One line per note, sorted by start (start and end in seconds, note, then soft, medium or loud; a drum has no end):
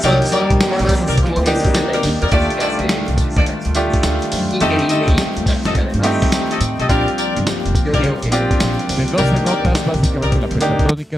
0.00 0.18 C2 loud
0.00 6.85 D#3 medium
0.00 2.29 A#3 medium
0.00 1.00 A#3 medium
0.00 2.29 C4 medium
0.00 0.22 D#4 loud
0.00 2.28 G4 loud
0.00 0.22 A#4 medium
0.00 2.29 D5 medium
0.00 0.22 D5 loud
0.00 closed hi-hat medium
0.00 tambourine medium
0.04 1.00 D4 medium
0.04 1.00 D#4 medium
0.04 1.00 G4 loud
0.22 closed hi-hat medium
0.31 0.50 D#4 medium
0.31 0.50 A#4 medium
0.31 0.51 D5 medium
0.31 closed hi-hat medium
0.31 tambourine medium
0.50 0.58 A#1 medium
0.50 kick loud
0.50 closed hi-hat medium
0.60 snare loud
0.60 closed hi-hat medium
0.60 tambourine medium
0.79 0.87 A#1 medium
0.79 closed hi-hat soft
0.89 kick loud
0.89 closed hi-hat medium
0.89 tambourine medium
1.07 1.15 C2 medium
1.07 1.18 D#4 medium
1.07 1.18 A#4 medium
1.07 1.18 D5 medium
1.07 closed hi-hat medium
1.18 muted upright bass stroke medium
1.18 kick loud
1.18 closed hi-hat medium
1.36 1.58 D2 medium
1.36 closed hi-hat medium
1.46 2.21 A#3 loud
1.46 2.21 D4 medium
1.46 2.21 D#4 medium
1.46 2.21 G4 loud
1.46 closed hi-hat medium
1.46 tambourine medium
1.65 kick loud
1.65 closed hi-hat medium
1.74 snare loud
1.74 closed hi-hat medium
1.74 tambourine loud
1.93 2.03 D#4 medium
1.93 2.03 A#4 medium
1.93 2.04 D5 medium
1.93 closed hi-hat medium
2.03 2.18 D#2 loud
2.03 open hi-hat medium
2.03 tambourine medium
2.22 2.30 E2 medium
2.22 2.32 D#4 medium
2.22 2.32 A#4 medium
2.22 2.31 D5 medium
2.22 closed hi-hat medium
2.31 2.46 D#2 loud
2.31 9.14 G3 medium
2.31 6.85 A3 medium
2.31 3.28 A3 medium
2.31 4.58 D4 medium
2.31 3.29 D4 medium
2.31 2.50 F4 loud
2.31 6.85 F4 medium
2.31 3.29 F4 medium
2.31 2.50 G4 medium
2.31 3.29 G4 loud
2.31 2.51 A4 loud
2.31 2.51 D5 loud
2.31 kick loud
2.31 closed hi-hat medium
2.31 tambourine medium
2.50 closed hi-hat medium
2.60 2.79 F4 medium
2.60 2.79 G4 medium
2.60 2.79 A4 medium
2.60 2.79 D5 medium
2.60 closed hi-hat medium
2.60 tambourine medium
2.79 2.87 D2 medium
2.79 closed hi-hat medium
2.89 snare loud
2.89 closed hi-hat medium
2.89 tambourine medium
3.08 3.15 C2 medium
3.08 closed hi-hat medium
3.18 kick loud
3.18 closed hi-hat medium
3.18 tambourine medium
3.36 3.44 D#2 medium
3.36 3.46 F4 medium
3.36 3.46 G4 medium
3.36 3.46 A4 medium
3.36 3.47 D5 medium
3.36 kick loud
3.36 closed hi-hat medium
3.46 muted upright bass stroke medium
3.46 closed hi-hat medium
3.65 3.87 D2 medium
3.65 closed hi-hat medium
3.75 4.49 A3 medium
3.75 4.50 D4 medium
3.75 4.50 F4 medium
3.75 4.50 G4 loud
3.75 closed hi-hat medium
3.75 tambourine medium
3.94 kick loud
3.94 closed hi-hat medium
4.03 4.18 D2 medium
4.03 snare loud
4.03 closed hi-hat medium
4.03 tambourine loud
4.22 closed hi-hat medium
4.32 4.46 F#2 medium
4.32 open hi-hat medium
4.32 tambourine medium
4.51 closed hi-hat soft
4.60 4.75 F2 loud
4.60 5.57 A3 medium
4.60 6.87 C4 medium
4.60 5.57 C4 medium
4.60 5.57 D#4 medium
4.60 4.79 G4 loud
4.60 5.57 G4 loud
4.60 4.79 A4 loud
4.60 4.80 D#5 loud
4.60 closed hi-hat medium
4.60 tambourine medium
4.79 closed hi-hat medium
4.89 5.08 G4 medium
4.89 5.08 A4 medium
4.89 5.08 D#5 medium
4.89 closed hi-hat medium
4.89 tambourine medium
5.08 5.15 D#2 medium
5.08 kick medium
5.08 closed hi-hat medium
5.18 snare loud
5.18 closed hi-hat medium
5.18 tambourine loud
5.36 5.44 D#2 medium
5.36 closed hi-hat soft
5.46 kick loud
5.46 open hi-hat medium
5.46 tambourine medium
5.65 5.72 F2 medium
5.65 5.75 G4 medium
5.65 5.75 A4 medium
5.65 5.75 D#5 medium
5.65 snare medium
5.65 closed hi-hat medium
5.75 muted upright bass stroke soft
5.75 kick medium
5.75 closed hi-hat medium
5.94 6.15 G2 medium
5.94 closed hi-hat medium
6.03 6.78 A3 medium
6.03 6.78 C4 medium
6.03 6.78 D#4 medium
6.03 6.78 G4 loud
6.03 closed hi-hat medium
6.03 tambourine medium
6.22 kick loud
6.22 snare medium
6.22 closed hi-hat medium
6.32 snare loud
6.32 closed hi-hat medium
6.32 tambourine loud
6.51 6.61 G4 medium
6.51 6.61 A4 medium
6.51 6.61 D#5 medium
6.51 closed hi-hat medium
6.61 6.74 A2 medium
6.61 closed hi-hat medium
6.61 tambourine medium
6.79 6.87 B1 medium
6.79 6.88 G4 medium
6.79 6.89 A4 medium
6.79 6.89 D#5 medium
6.79 closed hi-hat soft
6.89 7.03 A#1 loud
6.89 9.15 F3 medium
6.89 10.91 A#3 medium
6.89 7.85 C4 medium
6.89 7.85 D4 medium
6.89 7.86 F4 medium
6.89 9.15 G4 medium
6.89 7.08 G4 loud
6.89 7.86 G4 medium
6.89 7.08 A#4 loud
6.89 10.91 D5 medium
6.89 7.08 D5 loud
6.89 kick loud
6.89 closed hi-hat medium
6.89 tambourine medium
7.08 closed hi-hat medium
7.17 7.36 G4 medium
7.17 7.36 A#4 medium
7.17 7.36 D5 medium
7.17 closed hi-hat medium
7.17 tambourine medium
7.37 7.44 G1 loud
7.37 closed hi-hat medium
7.47 snare loud
7.47 closed hi-hat medium
7.47 tambourine loud
7.65 7.73 F1 medium
7.65 closed hi-hat soft
7.75 kick loud
7.75 closed hi-hat medium
7.75 tambourine medium
7.93 8.01 C2 medium
7.93 8.03 G4 medium
7.93 8.04 A#4 medium
7.93 8.04 D5 medium
7.93 kick medium
7.93 closed hi-hat medium
8.04 muted upright bass stroke soft
8.04 closed hi-hat medium
8.22 8.44 A#1 medium
8.22 closed hi-hat medium
8.32 9.06 C4 loud
8.32 9.06 D4 medium
8.32 9.07 F4 medium
8.32 9.07 G4 loud
8.32 closed hi-hat medium
8.32 tambourine medium
8.51 kick loud
8.51 closed hi-hat medium
8.60 8.75 A#1 medium
8.60 snare loud
8.60 closed hi-hat medium
8.60 tambourine loud
8.79 closed hi-hat medium
8.89 9.03 C#2 medium
8.89 open hi-hat medium
8.89 tambourine medium
9.08 closed hi-hat medium
9.17 9.32 C2 loud
9.17 10.91 D#3 medium
9.17 10.14 A#3 medium
9.17 10.91 C4 medium
9.17 10.14 D4 medium
9.17 9.36 D#4 loud
9.17 10.14 D#4 medium
9.17 10.91 G4 medium
9.17 10.14 G4 loud
9.17 9.36 A#4 loud
9.17 9.36 D5 loud
9.17 closed hi-hat medium
9.17 tambourine medium
9.36 closed hi-hat medium
9.46 9.65 D#4 medium
9.46 9.65 A#4 medium
9.46 9.65 D5 medium
9.46 closed hi-hat medium
9.46 tambourine medium
9.65 9.72 A#1 loud
9.65 kick loud
9.65 closed hi-hat medium
9.75 snare loud
9.75 closed hi-hat medium
9.75 tambourine loud
9.94 10.01 A#1 medium
9.94 closed hi-hat medium
10.03 kick medium
10.03 closed hi-hat medium
10.03 tambourine medium
10.22 10.30 C2 medium
10.22 10.32 D#4 medium
10.22 10.32 A#4 medium
10.22 10.32 D5 medium
10.22 closed hi-hat medium
10.32 muted upright bass stroke medium
10.32 kick loud
10.32 closed hi-hat medium
10.51 10.72 D2 medium
10.51 closed hi-hat medium
10.61 10.91 A#3 medium
10.61 10.91 D4 medium
10.61 10.91 D#4 medium
10.61 10.91 G4 loud
10.61 closed hi-hat medium
10.61 tambourine medium
10.79 kick loud
10.79 closed hi-hat medium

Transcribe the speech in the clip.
son, son nada más así como esos detallitos, así que hace esa canción que es increíble y pues, que además yo digo que De 12 notas, básicamente la pentatónica